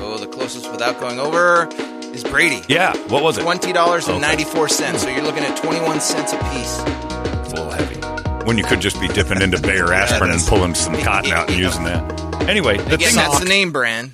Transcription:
Already playing: tine electric piano B3 D#4 F#4 A#4
0.17 open hi-hat
0.32 closed hi-hat
0.41 kick, snare
0.56 closed hi-hat
0.64 tine electric piano B3 D#4 F#4 A#4, open hi-hat
0.79 closed hi-hat
0.87 tine electric piano B3 D#4 F#4 A#4, kick, snare
1.02 cross-stick, closed hi-hat
1.10 open hi-hat
1.25 tine electric piano B3 D#4 F#4 A#4, cross-stick, closed hi-hat
1.33 kick, snare
1.48 closed hi-hat
1.56 tine electric piano B3 D#4 F#4 A#4, open hi-hat
1.71 kick, closed hi-hat
1.79 kick, snare
2.02 open hi-hat
2.17 open hi-hat
2.25 kick, snare
2.40 tine electric piano B3 D#4 F#4 A#4, closed hi-hat
2.48 open hi-hat
2.63 closed hi-hat
2.71 tine electric piano D#4 E4 F#4 G#4, kick, snare
2.86 closed hi-hat
2.94 snare, open hi-hat
3.09 tine electric piano D#4 E4 F#4 G#4, open hi-hat
3.17 kick, snare
3.32 closed hi-hat
3.41 tine electric piano D#4 E4 F#4 G#4, snare, open hi-hat
3.56 kick, closed hi-hat
3.63 tine electric piano D#4 E4 F#4 G#4, kick, snare
3.87 snare, open hi-hat
4.02 tine electric piano D#4 E4 F#4 G#4, closed hi-hat
4.10 kick, snare
4.25 closed hi-hat
4.33 tine electric piano D#4 E4 F#4 G#4, snare, open hi-hat
4.48 closed hi-hat
4.56 tine electric piano D#4 E4 F#4 G#4, kick, snare
4.71 snare, closed hi-hat
4.79 snare, open hi-hat
4.94 tine electric piano D#4 E4 F#4 G#4, snare, closed hi-hat
5.02 tine electric piano D#4 E4 F#4 G#4, kick, snare
5.17 snare, closed hi-hat
5.25 snare, open hi-hat
5.40 tine electric piano D#4 E4 F#4 G#4, kick, snare, closed hi-hat
5.48 tine electric piano D#4 E4 F#4 G#4, kick, snare
5.63 snare
5.71 tine electric piano D#4 E4 F#4 G#4, snare, open hi-hat
5.86 snare, open hi-hat
5.94 tine electric piano D#4 E4 F#4 G#4, kick, snare
6.10 snare, closed hi-hat
6.17 tine electric piano D#4 E4 F#4 G#4, snare, open hi-hat
6.33 snare, closed hi-hat
6.41 fm bass B1, tine electric piano B3 D#4 F#4 A#4, kick, crash, tambourine
6.56 cross-stick, closed hi-hat
6.64 open hi-hat, tambourine
6.79 tine electric piano B3 D#4 F#4 A#4, cross-stick, open hi-hat, tambourine
6.87 kick, snare, tambourine
7.02 closed hi-hat
7.10 fm bass B1, tine electric piano B3 D#4 F#4 A#4, open hi-hat, tambourine
7.25 kick, cross-stick, snare, closed hi-hat, tambourine
7.33 kick, tambourine
7.48 fm bass F#1
7.56 open hi-hat, tambourine, high woodblock
7.71 closed hi-hat, tambourine
7.79 kick, snare, tambourine
7.94 fm bass F#1, closed hi-hat
8.02 tine electric piano B3 D#4 F#4 A#4, open hi-hat, tambourine, high woodblock
8.17 closed hi-hat, tambourine, high woodblock
8.25 fm bass B1, tine electric piano B3 D#4 F#4 A#4, kick, tambourine
8.40 cross-stick, closed hi-hat
8.49 open hi-hat, tambourine
8.63 tine electric piano B3 D#4 F#4 A#4, cross-stick, closed hi-hat, tambourine
8.71 kick, snare, tambourine
8.87 closed hi-hat
8.95 fm bass B1, tine electric piano B3 D#4 F#4 A#4, open hi-hat, tambourine
9.10 kick, cross-stick, snare, closed hi-hat, tambourine, high woodblock
9.18 kick, tambourine
9.41 fm bass B1, open hi-hat, tambourine
9.56 fm bass F#1, open hi-hat, tambourine
9.64 kick, snare, tambourine
9.79 fm bass B1, tine electric piano B3 D#4 F#4 A#4, closed hi-hat
9.87 open hi-hat, tambourine
10.02 closed hi-hat, tambourine
10.10 fm bass E2, tine electric piano D#4 E4 F#4 G#4, kick, tambourine
10.25 cross-stick, closed hi-hat
10.33 open hi-hat, tambourine
10.48 tine electric piano D#4 E4 F#4 G#4, cross-stick, open hi-hat, tambourine
10.56 kick, snare, tambourine
10.71 closed hi-hat
10.79 fm bass E2, tine electric piano D#4 E4 F#4 G#4, open hi-hat, tambourine
10.94 kick, cross-stick, snare, closed hi-hat, tambourine
11.02 kick, tambourine
11.17 fm bass E1
11.25 open hi-hat, tambourine, high woodblock
11.40 closed hi-hat, tambourine
11.48 kick, snare
11.63 fm bass B1, closed hi-hat
11.72 tine electric piano D#4 E4 F#4 G#4, open hi-hat, tambourine, high woodblock
11.87 closed hi-hat, tambourine, high woodblock
11.95 fm bass E2, tine electric piano D#4 E4 F#4 G#4, kick, tambourine
12.10 cross-stick, closed hi-hat
12.18 open hi-hat, tambourine
12.33 tine electric piano D#4 E4 F#4 G#4, cross-stick, closed hi-hat, tambourine
12.41 kick, snare, tambourine
12.56 closed hi-hat
12.64 fm bass E2, tine electric piano D#4 E4 F#4 G#4, open hi-hat, tambourine
12.79 kick, cross-stick, snare, closed hi-hat, tambourine, high woodblock
12.87 kick, tambourine
13.10 open hi-hat, tambourine
13.25 fm bass E1, open hi-hat, tambourine
13.33 tine electric piano D#4 E4 F#4 B4, kick, snare, tambourine

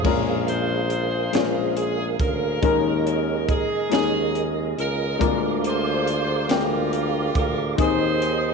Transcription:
Already playing: saxophone section C#4 F4 G#4
0.04 tuba A#1, upright piano A#2 G#3 A#3 C#4 F4 A#4, tonewheel organ G#4 A#4 F5, kick, crash
0.48 saxophone section F4 G#4 C5, closed hi-hat
0.90 closed hi-hat
1.33 tuba A#1, upright piano G#3 A#3 C#4 F4 C5, saxophone section A#4, snare, closed hi-hat
1.76 saxophone section G#4, closed hi-hat
2.19 tuba D2, saxophone section C#4 A#4, kick, closed hi-hat
2.62 tuba D#2, upright piano D#3 G#3 A#3 C#4 D#4 A#4, tonewheel organ A#4 D#5, kick, closed hi-hat
3.07 saxophone section A#4, closed hi-hat
3.49 saxophone section G#4, kick, closed hi-hat
3.90 tuba D#2, upright piano G#3 A#3 C#4 D#4 G#4, saxophone section G#4, snare, closed hi-hat
4.35 closed hi-hat
4.78 tuba C#2, saxophone section F4 A#4, closed hi-hat
5.19 tuba D2, upright piano D3 G#3 A#3 C4 F4 A#4, tonewheel organ A#4 F5 D6, kick, closed hi-hat
5.27 upright piano D4
5.64 saxophone section F4 G#4 C5, closed hi-hat
6.07 closed hi-hat
6.49 tuba D2, upright piano G#3 A#3 D4 F4 G5, saxophone section F4 A#4, snare, closed hi-hat
6.93 closed hi-hat
7.35 tuba D2, saxophone section A#4, kick, closed hi-hat
7.76 tuba D#2, upright piano D#3 C4 D#4 G#4, saxophone section D#4 G#4, kick, closed hi-hat
7.80 tonewheel organ C5 D#5 D#6, saxophone section C5
8.22 closed hi-hat

